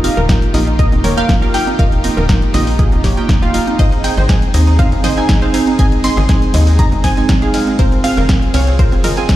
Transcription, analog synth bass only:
0.17 0.47 D#1 loud
0.54 0.84 A#1 loud
0.92 1.22 D#1 medium
1.29 1.37 D#1 loud
1.79 2.09 D#1 loud
2.17 2.47 D#1 loud
2.54 2.84 A#1 loud
2.92 3.22 D#1 medium
3.29 3.59 D#1 medium
3.79 4.09 G#1 loud
4.17 4.47 G#1 loud
4.54 4.84 D#2 loud
4.92 5.22 G#1 medium
5.29 5.37 G#1 loud
5.79 6.09 G#1 loud
6.17 6.47 G#1 loud
6.54 6.84 D#2 loud
6.92 7.22 G#1 medium
7.29 7.37 G#1 loud
7.79 8.09 F1 loud
8.17 8.47 F1 loud
8.54 8.84 C2 loud
8.92 9.22 F1 medium
9.29 9.36 F1 loud

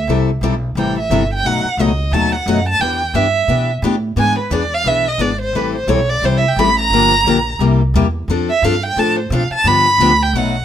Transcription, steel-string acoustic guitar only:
0.09 0.29 C3 medium
0.09 0.29 E3 medium
0.09 0.30 G3 medium
0.09 0.29 C4 medium
0.09 0.30 E4 medium
0.09 0.29 A4 medium
0.43 0.54 C3 medium
0.43 0.54 E3 medium
0.43 0.54 G3 medium
0.43 0.54 C4 medium
0.43 0.54 E4 medium
0.43 0.54 A4 medium
0.77 0.97 C3 medium
0.77 0.97 E3 medium
0.77 0.97 G3 medium
0.77 0.98 C4 medium
0.77 0.98 E4 medium
0.77 0.98 A4 medium
1.11 1.22 C3 medium
1.11 1.22 E3 medium
1.11 1.22 G3 medium
1.11 1.22 C4 medium
1.11 1.22 E4 medium
1.11 1.23 A4 medium
1.45 1.65 B2 medium
1.45 1.66 F#3 medium
1.45 1.66 A3 medium
1.45 1.66 D#4 medium
1.45 1.66 F#4 medium
1.79 1.90 B2 medium
1.79 1.90 F#3 medium
1.79 1.90 A3 medium
1.79 1.90 D#4 medium
1.79 1.91 F#4 medium
2.13 2.33 B2 medium
2.13 2.34 F#3 medium
2.13 2.34 A3 medium
2.13 2.34 D#4 medium
2.13 2.34 F#4 medium
2.48 2.58 B2 medium
2.48 2.58 F#3 medium
2.48 2.58 A3 medium
2.48 2.59 D#4 medium
2.48 2.59 F#4 medium
2.81 3.01 E3 medium
2.81 3.02 B3 medium
2.81 3.02 D4 medium
2.81 3.02 G4 medium
3.14 3.26 E3 medium
3.14 3.26 B3 medium
3.14 3.26 D4 medium
3.14 3.26 G4 loud
3.48 3.69 E3 medium
3.48 3.70 B3 medium
3.48 3.70 D4 medium
3.48 3.70 G4 medium
3.84 3.94 E3 medium
3.84 3.94 B3 medium
3.84 3.95 D4 medium
3.84 3.95 G4 medium
4.17 4.38 E3 medium
4.17 4.37 B3 medium
4.17 4.38 D4 medium
4.17 4.38 G#4 medium
4.51 4.62 E3 medium
4.51 4.63 B3 medium
4.51 4.63 D4 medium
4.51 4.63 G#4 medium
4.86 5.06 E3 medium
4.86 5.06 B3 medium
4.86 5.07 D4 medium
4.86 5.07 G#4 medium
5.19 5.30 E3 medium
5.19 5.31 B3 medium
5.19 5.31 D4 medium
5.19 5.31 G#4 loud
5.55 5.75 E3 medium
5.55 5.75 G3 medium
5.55 5.75 C4 medium
5.55 5.75 E4 medium
5.55 5.76 A4 medium
5.88 5.99 E3 medium
5.88 5.99 G3 medium
5.88 5.99 C4 medium
5.88 5.99 E4 medium
5.88 5.99 A4 loud
6.23 6.43 E3 medium
6.23 6.43 G3 medium
6.23 6.43 C4 medium
6.23 6.44 E4 medium
6.23 6.44 A4 medium
6.59 6.69 E3 medium
6.59 6.69 G3 medium
6.59 6.69 C4 medium
6.59 6.69 E4 medium
6.59 6.69 A4 loud
6.93 7.12 D3 medium
6.93 7.13 F3 medium
6.93 7.13 A#3 medium
6.93 7.13 D4 medium
6.93 7.13 G4 medium
7.26 7.37 D3 medium
7.26 7.37 F3 medium
7.26 7.37 A#3 medium
7.26 7.37 D4 loud
7.26 7.37 G4 loud
7.60 7.80 C3 medium
7.60 7.80 G3 medium
7.60 7.81 A#3 medium
7.60 7.81 E4 medium
7.60 7.81 G4 medium
7.95 8.06 C3 medium
7.95 8.05 G3 medium
7.95 8.06 A#3 medium
7.95 8.06 E4 medium
7.95 8.06 G4 loud
8.30 8.49 F3 medium
8.30 8.50 C4 medium
8.30 8.49 D4 medium
8.30 8.50 A4 medium
8.64 8.74 F3 medium
8.64 8.74 C4 medium
8.64 8.74 D4 loud
8.64 8.74 A4 loud
8.97 9.17 F3 medium
8.97 9.18 C4 medium
8.97 9.18 D4 medium
8.97 9.18 A4 medium
9.32 9.42 F3 medium
9.32 9.42 C4 medium
9.32 9.43 D4 medium
9.32 9.43 A4 loud
9.65 9.85 D3 medium
9.65 9.86 F3 medium
9.65 9.86 B3 medium
9.65 9.86 D4 medium
9.65 9.87 G4 medium
10.00 10.11 D3 medium
10.00 10.11 F3 loud
10.00 10.11 B3 loud
10.00 10.11 D4 loud
10.00 10.11 G4 loud
10.35 10.55 B2 medium
10.35 10.55 F#3 medium
10.35 10.55 A3 medium
10.35 10.55 D#4 medium
10.35 10.55 F#4 medium

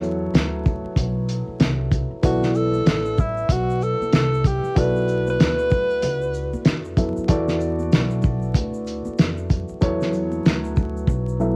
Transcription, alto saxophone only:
2.25 2.58 F#4 medium
2.56 3.21 A4 loud
3.20 3.53 E4 medium
3.52 3.85 F#4 loud
3.83 4.14 A4 medium
4.16 4.49 A4 loud
4.47 4.80 G4 medium
4.79 5.28 B4 loud
5.30 6.95 B4 loud

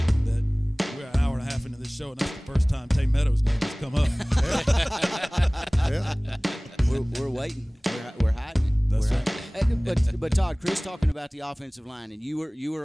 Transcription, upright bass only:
0.09 0.68 G#1 loud
1.15 2.01 A#1 medium
2.91 3.51 G#1 loud
3.97 4.84 A#1 medium
5.73 6.33 G#1 loud
6.80 7.66 A#1 medium
8.56 9.16 G#1 loud
9.62 10.48 A#1 loud

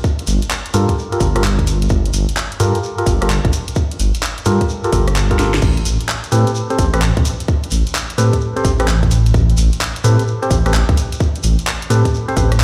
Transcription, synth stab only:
0.74 0.93 F4 medium
0.74 0.93 G4 medium
0.74 0.93 A4 medium
0.74 0.93 A#4 medium
1.12 1.27 F4 medium
1.12 1.27 G4 medium
1.12 1.27 A4 medium
1.12 1.27 A#4 medium
1.35 1.43 F4 medium
1.35 1.43 G4 medium
1.35 1.43 A4 medium
1.35 1.43 A#4 medium
2.60 2.79 F4 medium
2.60 2.79 G4 medium
2.60 2.79 A4 medium
2.60 2.79 A#4 medium
2.98 3.13 F4 medium
2.98 3.13 G4 medium
2.98 3.13 A4 medium
2.98 3.13 A#4 medium
3.21 3.29 F4 medium
3.21 3.29 G4 medium
3.21 3.29 A4 medium
3.21 3.29 A#4 loud
4.46 4.65 F4 medium
4.46 4.65 G4 medium
4.46 4.65 A4 medium
4.46 4.65 A#4 medium
4.84 4.91 F4 medium
4.84 4.91 G4 medium
4.84 4.91 A4 medium
4.84 4.91 A#4 medium
4.92 5.06 F4 medium
4.92 5.06 G4 medium
4.92 5.06 A4 medium
4.92 5.06 A#4 medium
5.31 5.37 F4 medium
5.31 5.37 G4 medium
5.31 5.37 A4 medium
5.31 5.37 A#4 medium
5.39 5.53 F4 loud
5.39 5.53 G4 medium
5.39 5.53 A4 medium
5.39 5.53 A#4 loud
6.32 6.51 C4 medium
6.32 6.51 G4 medium
6.32 6.51 A4 medium
6.32 6.51 B4 medium
6.70 6.85 C4 medium
6.70 6.85 G4 medium
6.70 6.85 A4 medium
6.70 6.85 C5 medium
6.93 7.01 C4 medium
6.93 7.01 G4 medium
6.93 7.01 A4 medium
6.93 7.01 B4 loud
8.18 8.37 C4 medium
8.18 8.37 G4 medium
8.18 8.37 A4 medium
8.18 8.37 B4 medium
8.56 8.71 C4 medium
8.56 8.71 G4 medium
8.56 8.71 A4 medium
8.56 8.71 C5 medium
8.80 8.87 C4 medium
8.80 8.87 G4 medium
8.80 8.87 A4 medium
8.80 8.87 B4 medium
10.04 10.23 C4 medium
10.04 10.23 G4 medium
10.04 10.23 A4 medium
10.04 10.23 B4 medium
10.42 10.57 C4 medium
10.42 10.57 G4 medium
10.42 10.57 A4 medium
10.42 10.57 C5 medium
10.66 10.73 C4 medium
10.66 10.73 G4 medium
10.66 10.73 A4 medium
10.66 10.73 B4 medium
11.90 12.09 C4 medium
11.90 12.09 G4 medium
11.90 12.09 A4 medium
11.90 12.09 B4 medium
12.28 12.35 C4 medium
12.28 12.35 G4 medium
12.28 12.35 A4 medium
12.28 12.35 C5 medium
12.36 12.50 C4 medium
12.36 12.50 G4 medium
12.36 12.50 A4 medium
12.36 12.50 B4 medium

